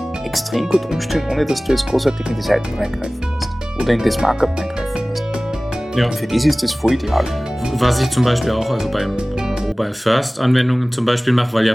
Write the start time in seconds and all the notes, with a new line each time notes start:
Already playing: E2 E3 B3 C#4 E4 C#5 F#5
0.14 F#1 A4 E5, high bongo, claves, maracas
0.33 A1, muted nylon-string guitar stroke, high bongo, maracas
0.52 C#5, high bongo, maracas
0.71 E3 B3 C#4 E4, high bongo, claves, maracas
0.90 A1 B3 C#4 E4 G4, low bongo, maracas
1.10 A1 E3 G3 C#4 E4, high bongo, maracas
1.30 maracas
1.38 E2
1.48 E3 G3 C#4 E4 G4, high bongo, claves, maracas
1.67 G1 C#4, maracas
1.87 A1, muted nylon-string guitar stroke, high bongo, claves, maracas
2.07 E4, maracas
2.25 E3 G3 C#4 E4, high bongo, low bongo, maracas
2.44 A1 G3 C#4 E4 D5, maracas
2.64 E1 B2 D3 G#3 B3 E4 G#4, high bongo, claves, maracas
2.84 D5, maracas
2.93 B1
3.03 D3 G#3 B3 E4, high bongo, maracas
3.22 D2 B4, high bongo, claves, maracas
3.41 E1, muted nylon-string guitar stroke, high bongo, maracas
3.61 D5, high bongo, maracas
3.80 D3 G#3 B3 E4, high bongo, low bongo, claves, maracas
3.98 E1 D3 G#3 B3 E4 G4 C#5, high bongo, maracas
4.18 A1 E3 G3 C#4 E4, high bongo, maracas
4.38 E5, maracas
4.47 E2
4.56 E3 G3 C#4 E4 G4 C#5, high bongo, claves, maracas
4.75 G1 C#4 B4, maracas
4.95 A1, muted nylon-string guitar stroke, high bongo, claves, maracas
5.15 E4 C#5, maracas
5.33 E3 G3 C#4 E4, high bongo, low bongo, maracas
5.53 A1 G3 C#4 E4 D5, maracas
5.72 D2 D3 F#3 A3 D4 E4 F#4, high bongo, claves, maracas
5.93 D5, maracas
6.02 A1
6.10 F#3 A3 D4 E4, high bongo, maracas
6.30 C#2 A4, high bongo, claves, maracas
6.50 D2, muted nylon-string guitar stroke, high bongo, maracas
6.68 D5, high bongo, maracas
6.87 F#3 A3 D4 E4, high bongo, low bongo, claves, maracas
7.07 D2 F#3 A3 D4 E4 A4, high bongo, maracas
7.25 D2 D3 F#3 A3 D4 E4 E5, high bongo, maracas
7.46 A4 F#5, maracas
7.64 D2 F#3 A3 D4 E4, high bongo, claves, maracas
7.83 D2 F#3 A3 D4 E4 G5, maracas
8.02 F#4 F#5, muted nylon-string guitar stroke, high bongo, claves, maracas
8.21 F#3 A3 D4 E4 D5 E5, maracas
8.41 F#3 A3 D4 E4, high bongo, low bongo, maracas
8.61 A4 C#5, maracas
8.80 G1 D3 G3 B3 G4, high bongo, claves, maracas
9.00 B4 D5, maracas
9.17 G1 D3 G3 B3 G4, high bongo, maracas
9.37 G1 G3 B3 G4 D5, high bongo, claves, maracas
9.57 muted nylon-string guitar stroke, high bongo, maracas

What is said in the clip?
extrem gut umstellen, ohne dass du jetzt großartig in die Seiten reingreifen musst. Oder in das Markup reingreifen musst. Ja. Und für das ist das voll ideal. Finde ich. Was ich zum Beispiel auch, also beim Mobile First Anwendungen zum Beispiel mache, weil ja